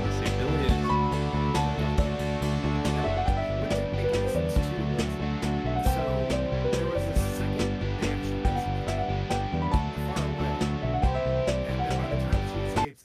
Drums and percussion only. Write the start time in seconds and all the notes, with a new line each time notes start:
0.25 snare, ride
0.68 kick, ride
1.12 ride
1.54 snare, ride
1.97 kick, ride
2.19 ride
2.42 ride
2.85 snare, ride
3.28 kick, closed hi-hat
3.70 snare, closed hi-hat
4.13 snare, closed hi-hat
4.55 kick, closed hi-hat
4.98 snare, closed hi-hat
5.42 snare, closed hi-hat
5.86 kick, closed hi-hat
6.29 snare, closed hi-hat
6.72 snare, closed hi-hat
7.16 kick, closed hi-hat
7.59 snare, closed hi-hat
8.02 snare, closed hi-hat
8.45 kick, closed hi-hat
8.88 snare, closed hi-hat
9.30 snare, closed hi-hat
9.73 kick, closed hi-hat
10.16 snare, closed hi-hat
10.60 snare, closed hi-hat
11.03 kick, closed hi-hat
11.47 snare, closed hi-hat
11.90 snare, closed hi-hat
12.32 kick, closed hi-hat
12.76 snare, closed hi-hat